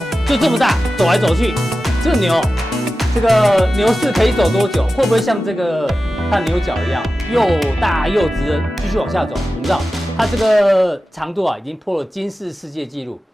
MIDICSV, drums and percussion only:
0, 0, Header, 1, 2, 480
1, 0, Start_track
1, 0, Key_signature, 1, "minor"
1, 0, Tempo, 576923
1, 1062, Time_signature, 4, 2, 24, 8
1, 9550, End_track
2, 0, Start_track
2, 0, Title_t, "Drums"
2, 102, Note_on_c, 9, 36, 97
2, 102, Note_on_c, 9, 42, 89
2, 102, Note_on_c, 9, 82, 85
2, 185, Note_off_c, 9, 36, 0
2, 185, Note_off_c, 9, 42, 0
2, 185, Note_off_c, 9, 82, 0
2, 228, Note_on_c, 9, 39, 63
2, 231, Note_on_c, 9, 82, 56
2, 312, Note_off_c, 9, 39, 0
2, 314, Note_off_c, 9, 82, 0
2, 345, Note_on_c, 9, 46, 68
2, 345, Note_on_c, 9, 82, 46
2, 428, Note_off_c, 9, 46, 0
2, 428, Note_off_c, 9, 82, 0
2, 470, Note_on_c, 9, 82, 78
2, 553, Note_off_c, 9, 82, 0
2, 580, Note_on_c, 9, 38, 108
2, 581, Note_on_c, 9, 36, 121
2, 581, Note_on_c, 9, 42, 77
2, 581, Note_on_c, 9, 82, 78
2, 582, Note_on_c, 9, 39, 127
2, 663, Note_off_c, 9, 38, 0
2, 664, Note_off_c, 9, 36, 0
2, 664, Note_off_c, 9, 42, 0
2, 664, Note_off_c, 9, 82, 0
2, 665, Note_off_c, 9, 39, 0
2, 709, Note_on_c, 9, 82, 53
2, 792, Note_off_c, 9, 82, 0
2, 822, Note_on_c, 9, 46, 88
2, 822, Note_on_c, 9, 82, 61
2, 905, Note_off_c, 9, 46, 0
2, 905, Note_off_c, 9, 82, 0
2, 950, Note_on_c, 9, 82, 79
2, 1033, Note_off_c, 9, 82, 0
2, 1062, Note_on_c, 9, 36, 124
2, 1062, Note_on_c, 9, 42, 78
2, 1062, Note_on_c, 9, 82, 82
2, 1145, Note_off_c, 9, 36, 0
2, 1146, Note_off_c, 9, 42, 0
2, 1146, Note_off_c, 9, 82, 0
2, 1191, Note_on_c, 9, 82, 54
2, 1274, Note_off_c, 9, 82, 0
2, 1303, Note_on_c, 9, 46, 84
2, 1303, Note_on_c, 9, 82, 59
2, 1387, Note_off_c, 9, 46, 0
2, 1387, Note_off_c, 9, 82, 0
2, 1431, Note_on_c, 9, 82, 81
2, 1514, Note_off_c, 9, 82, 0
2, 1542, Note_on_c, 9, 36, 125
2, 1542, Note_on_c, 9, 38, 99
2, 1542, Note_on_c, 9, 42, 85
2, 1542, Note_on_c, 9, 82, 84
2, 1544, Note_on_c, 9, 39, 123
2, 1625, Note_off_c, 9, 36, 0
2, 1625, Note_off_c, 9, 38, 0
2, 1625, Note_off_c, 9, 42, 0
2, 1625, Note_off_c, 9, 82, 0
2, 1627, Note_off_c, 9, 39, 0
2, 1671, Note_on_c, 9, 82, 51
2, 1754, Note_off_c, 9, 82, 0
2, 1782, Note_on_c, 9, 46, 81
2, 1782, Note_on_c, 9, 82, 59
2, 1866, Note_off_c, 9, 46, 0
2, 1866, Note_off_c, 9, 82, 0
2, 1908, Note_on_c, 9, 82, 76
2, 1991, Note_off_c, 9, 82, 0
2, 2022, Note_on_c, 9, 36, 101
2, 2022, Note_on_c, 9, 42, 87
2, 2022, Note_on_c, 9, 82, 87
2, 2105, Note_off_c, 9, 36, 0
2, 2105, Note_off_c, 9, 42, 0
2, 2105, Note_off_c, 9, 82, 0
2, 2148, Note_on_c, 9, 39, 65
2, 2150, Note_on_c, 9, 82, 57
2, 2231, Note_off_c, 9, 39, 0
2, 2234, Note_off_c, 9, 82, 0
2, 2265, Note_on_c, 9, 46, 68
2, 2265, Note_on_c, 9, 82, 47
2, 2348, Note_off_c, 9, 46, 0
2, 2348, Note_off_c, 9, 82, 0
2, 2390, Note_on_c, 9, 82, 78
2, 2473, Note_off_c, 9, 82, 0
2, 2499, Note_on_c, 9, 38, 106
2, 2500, Note_on_c, 9, 36, 125
2, 2500, Note_on_c, 9, 42, 77
2, 2500, Note_on_c, 9, 82, 75
2, 2501, Note_on_c, 9, 39, 127
2, 2582, Note_off_c, 9, 38, 0
2, 2583, Note_off_c, 9, 42, 0
2, 2583, Note_off_c, 9, 82, 0
2, 2584, Note_off_c, 9, 36, 0
2, 2584, Note_off_c, 9, 39, 0
2, 2629, Note_on_c, 9, 82, 54
2, 2712, Note_off_c, 9, 82, 0
2, 2741, Note_on_c, 9, 46, 84
2, 2741, Note_on_c, 9, 82, 62
2, 2824, Note_off_c, 9, 46, 0
2, 2824, Note_off_c, 9, 82, 0
2, 2870, Note_on_c, 9, 82, 79
2, 2953, Note_off_c, 9, 82, 0
2, 2982, Note_on_c, 9, 36, 124
2, 2982, Note_on_c, 9, 42, 83
2, 2982, Note_on_c, 9, 82, 81
2, 3065, Note_off_c, 9, 36, 0
2, 3065, Note_off_c, 9, 42, 0
2, 3065, Note_off_c, 9, 82, 0
2, 3111, Note_on_c, 9, 82, 53
2, 3194, Note_off_c, 9, 82, 0
2, 3223, Note_on_c, 9, 46, 84
2, 3223, Note_on_c, 9, 82, 61
2, 3306, Note_off_c, 9, 46, 0
2, 3306, Note_off_c, 9, 82, 0
2, 3349, Note_on_c, 9, 82, 80
2, 3432, Note_off_c, 9, 82, 0
2, 3460, Note_on_c, 9, 42, 84
2, 3460, Note_on_c, 9, 82, 85
2, 3461, Note_on_c, 9, 36, 122
2, 3461, Note_on_c, 9, 38, 103
2, 3462, Note_on_c, 9, 39, 126
2, 3543, Note_off_c, 9, 42, 0
2, 3543, Note_off_c, 9, 82, 0
2, 3544, Note_off_c, 9, 38, 0
2, 3545, Note_off_c, 9, 36, 0
2, 3546, Note_off_c, 9, 39, 0
2, 3590, Note_on_c, 9, 82, 52
2, 3673, Note_off_c, 9, 82, 0
2, 3702, Note_on_c, 9, 46, 84
2, 3702, Note_on_c, 9, 82, 57
2, 3786, Note_off_c, 9, 46, 0
2, 3786, Note_off_c, 9, 82, 0
2, 3828, Note_on_c, 9, 82, 74
2, 3912, Note_off_c, 9, 82, 0
2, 3942, Note_on_c, 9, 36, 101
2, 3942, Note_on_c, 9, 42, 92
2, 3942, Note_on_c, 9, 82, 86
2, 4025, Note_off_c, 9, 42, 0
2, 4025, Note_off_c, 9, 82, 0
2, 4026, Note_off_c, 9, 36, 0
2, 4071, Note_on_c, 9, 82, 57
2, 4154, Note_off_c, 9, 82, 0
2, 4185, Note_on_c, 9, 46, 65
2, 4185, Note_on_c, 9, 82, 48
2, 4268, Note_off_c, 9, 46, 0
2, 4268, Note_off_c, 9, 82, 0
2, 4310, Note_on_c, 9, 82, 77
2, 4393, Note_off_c, 9, 82, 0
2, 4902, Note_on_c, 9, 36, 120
2, 4986, Note_off_c, 9, 36, 0
2, 5382, Note_on_c, 9, 36, 119
2, 5383, Note_on_c, 9, 26, 118
2, 5465, Note_off_c, 9, 36, 0
2, 5467, Note_off_c, 9, 26, 0
2, 5863, Note_on_c, 9, 36, 90
2, 5946, Note_off_c, 9, 36, 0
2, 5989, Note_on_c, 9, 26, 57
2, 6072, Note_off_c, 9, 26, 0
2, 6341, Note_on_c, 9, 26, 121
2, 6341, Note_on_c, 9, 36, 107
2, 6424, Note_off_c, 9, 36, 0
2, 6425, Note_off_c, 9, 26, 0
2, 7303, Note_on_c, 9, 26, 118
2, 7386, Note_off_c, 9, 26, 0
2, 7783, Note_on_c, 9, 38, 51
2, 7866, Note_off_c, 9, 38, 0
2, 8022, Note_on_c, 9, 38, 62
2, 8105, Note_off_c, 9, 38, 0
2, 8148, Note_on_c, 9, 38, 60
2, 8232, Note_off_c, 9, 38, 0
2, 8262, Note_on_c, 9, 38, 82
2, 8345, Note_off_c, 9, 38, 0
2, 8502, Note_on_c, 9, 38, 93
2, 8585, Note_off_c, 9, 38, 0
2, 8629, Note_on_c, 9, 38, 80
2, 8712, Note_off_c, 9, 38, 0
2, 9550, End_track
0, 0, End_of_file